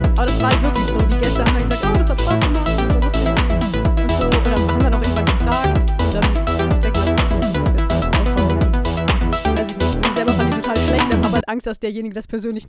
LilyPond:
<<
  \new Staff \with { instrumentName = "Synth arpeggio sound" } { \time 4/4 \key e \minor \tempo 4 = 126 e'16 r16 e'16 e''16 e'16 b16 b'16 b'16 e'16 b16 b'16 e''16 b'16 b16 e''16 g'16 | e'16 r16 b'16 e'16 b16 e'16 e''16 g'16 d'16 b'16 e''16 e'16 b16 e'16 e'16 b'16 | e'16 e'16 e'16 e''16 e'16 b16 b'16 b'16 e'16 b16 b'16 e''16 b'16 b16 e''16 g'16 | e'16 r16 b'16 r16 b16 e'16 e''16 g'16 d'16 b'16 e''16 e'16 b16 e'16 e'16 b'16 |
e'16 e'16 e'16 e''16 e'16 b16 b'16 b'16 e'16 b16 b'16 e''16 b'16 b16 e''16 g'16 | e'16 r16 b'16 r16 b16 e'16 e''16 g'16 d'16 b'16 e''16 e'16 b16 e'16 e'16 b'16 | }
  \new Staff \with { instrumentName = "Detuned saw bass" } { \clef bass \time 4/4 \key e \minor r8 a,,16 a,16 r8 a,,16 a,,16 r8 a,,16 a,,16 r16 a,,16 r16 g,,16 | r8 a,,16 a,16 r8 a,,16 a,,16 r8 a,,16 a,,16 r16 e,16 r16 a,,16 | r8 e,16 e,,16 r8 e,16 e,16 r8 e,16 e,16 r16 e,16 r16 d,16 | r8 e,16 e,,16 r8 e,16 e,16 r8 e,16 e,16 r16 e,16 r16 d,16 |
r8 e,16 e,,16 r8 e,16 e,16 r8 e,16 e,16 r16 e,16 r16 d,16 | r8 e,16 e,,16 r8 e,16 e,16 r8 e,16 d,16 r16 e,16 r16 e,16 | }
  \new DrumStaff \with { instrumentName = "Drums" } \drummode { \time 4/4 <hh bd>16 hh16 hho16 hh16 <hc hh bd>16 hh16 <hho toml>16 hh16 <hh bd>16 hh16 hho16 hh16 <hc hh bd toml>16 hh16 hho16 hh16 | <hh bd>16 hh16 hho16 hh16 <hc hh bd>16 hh16 hho16 hh16 <hh bd>16 hh16 hho16 hh16 <hc hh bd>16 <hh toml>16 <hho toml>16 hh16 | <hh bd>16 hh16 hho16 hh16 <hc hh bd>16 hh16 <hho toml>16 hh16 <hh bd>16 hh16 hho16 hh16 <hc hh bd toml>16 hh16 hho16 hh16 | <hh bd>16 hh16 hho16 hh16 <hc hh bd>16 hh16 hho16 hh16 <hh bd>16 hh16 hho16 hh16 <hc hh bd>16 <hh toml>16 <hho toml>16 hh16 |
<hh bd>16 hh16 hho16 hh16 <hc hh bd>16 hh16 <hho toml>16 hh16 <hh bd>16 hh16 hho16 hh16 <hc hh bd toml>16 hh16 hho16 hh16 | hh16 hh16 hho16 hh16 <hc hh>16 hh16 <hho toml>16 hh16 hh16 hh16 hho16 hh16 <hc hh tommh>16 <hh tommh toml>16 <hho toml>16 <hh toml>16 | }
>>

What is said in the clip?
Aber das war halt wirklich so. Die Gäste haben dann gesagt, oh, das hat Spaß gemacht und das war lustig und so. Oder haben dann auch irgendwann gefragt und dann denkt man halt so, okay, ich muss das jetzt halt raushauen und weiß ich nicht. Und ich selber fand die total schlecht, aber habe halt Angst, dass derjenige das persönlich